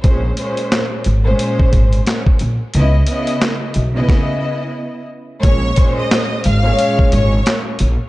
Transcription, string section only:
X:1
M:4/4
L:1/16
Q:"Swing 16ths" 1/4=89
K:Bbm
V:1 name="String section"
[B,,A,Dc]2 [B,,A,Dc]4 z [B,,A,Dc]6 z3 | [D,_C_Fe]2 [D,CFe]4 z [D,CFe]6 z3 | [B,,A,Dd]2 [B,,A,Dc]4 z [B,,A,Dd]6 z3 |]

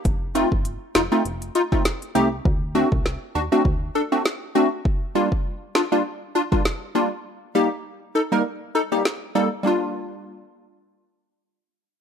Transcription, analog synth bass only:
X:1
M:4/4
L:1/16
Q:"Swing 16ths" 1/4=100
K:Gm
V:1 name="Analog synth bass" clef=bass
F,,,3 G,,,2 z F,,, z F,,,2 z4 C,,2 | D,,3 C,,2 z E,, z D,,2 z6 | z16 | z16 |
z16 |]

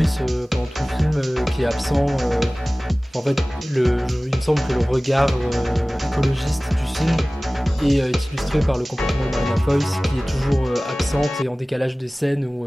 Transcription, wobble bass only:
X:1
M:4/4
L:1/16
Q:"Swing 16ths" 1/4=126
K:F#phr
V:1 name="Wobble bass" clef=bass
B,,,2 z4 B,,, B,,,2 z2 B,,, z2 B,,, B,,,- | B,,,2 B,,,3 B,,,3 z4 C,,2 z2 | B,,,2 z4 B,,, B,,,2 z2 B,,, C,,2 B,,, B,,,- | B,,,2 B,,,3 B,,,3 B,,,2 B,,,2 C,,2 B,,,2 |
F,,,2 z4 F,,, F,,,2 z2 F,,, G,,,2 F,,, F,,- | F,,2 F,,3 F,,,3 z4 G,,,2 z2 |]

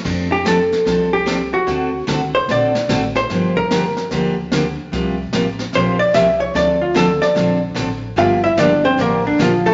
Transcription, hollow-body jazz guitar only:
X:1
M:4/4
L:1/8
Q:"Swing" 1/4=148
K:F
V:1 name="Hollow-body jazz guitar"
z G A3 G2 _G- | _G2 z c d3 c- | c B3 z4 | z4 c d e _d |
d F A d2 z3 | [Ff] [Ee] [Dd] [Cc] [B,B] [D,D] [F,F] [A,A] |]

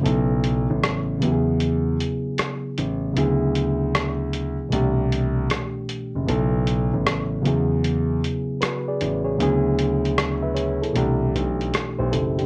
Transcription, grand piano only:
X:1
M:4/4
L:1/16
Q:"Swing 16ths" 1/4=77
K:Bdor
V:1 name="Grand piano" clef=bass
B,,,3 A,,,3 E,,4 z4 A,,,2 | D,,6- D,, z =C,,4 z3 F,,, | B,,,3 A,,,3 E,,4 z4 A,,,2 | D,,6- D,, z =C,,2 B,,,2 z B,,, F,,,2 |]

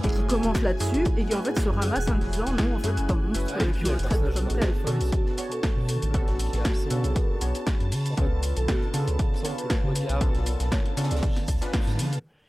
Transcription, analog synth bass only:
X:1
M:4/4
L:1/16
Q:"Swing 16ths" 1/4=118
K:F#m
V:1 name="Analog synth bass" clef=bass
F,,,3 E,,, z2 F,, F,,, z4 z F,,2 E,,,- | E,,, E,,,2 E,,, z2 F,, F,,, z2 F,,, z3 B,,, F,,, | B,,,3 A,,, z2 B,, B,,, z4 z B,,2 A,,,- | A,,, A,,,2 A,,, z2 B,, B,,, z2 B,,, z2 F,, C,2 |
C,,3 B,,, z2 C, C,, z4 z C,2 B,,,- | B,,, B,,,2 B,,, z2 C, C,, z2 C,, z2 G,, C,2 |]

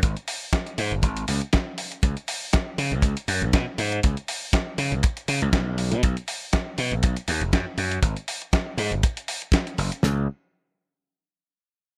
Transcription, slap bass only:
X:1
M:4/4
L:1/16
Q:"Swing 16ths" 1/4=120
K:F#mix
V:1 name="Slap bass" clef=bass
G,,, z4 z G,, G,,, G,,,2 C,, z4 z | C,, z4 z C, C,, C,, z F,, B,,, B,, z G,,2 | C,, z4 z C, C,, z2 C, C,, B,,,3 B,, | B,,, z4 z B,, B,,, B,,, z D,, F,,, F,, z F,,2 |
G,,, z4 z G,, G,,, z6 F,,, z | C,,2 z12 z2 |]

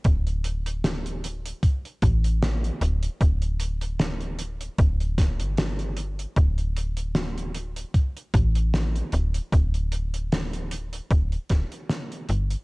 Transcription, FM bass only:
X:1
M:4/4
L:1/16
Q:"Swing 16ths" 1/4=76
K:C
V:1 name="FM bass" clef=bass
D,,,6- D,,, z3 A,,,3 z D,,, z | D,,,6- D,,, z D,,,3 G,,,4 z | D,,,6- D,,, z3 A,,,3 z D,,, z | D,,,6- D,,, z D,,, z D,,, z3 G,,, z |]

